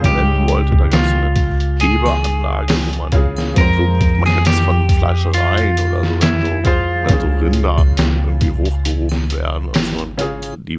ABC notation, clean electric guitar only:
X:1
M:4/4
L:1/16
Q:"Swing 16ths" 1/4=68
K:Dblyd
V:1 name="Clean electric guitar"
G4 F4 A6 z2 | B3 A G4 F4 =E2 F2- | F12 z4 |]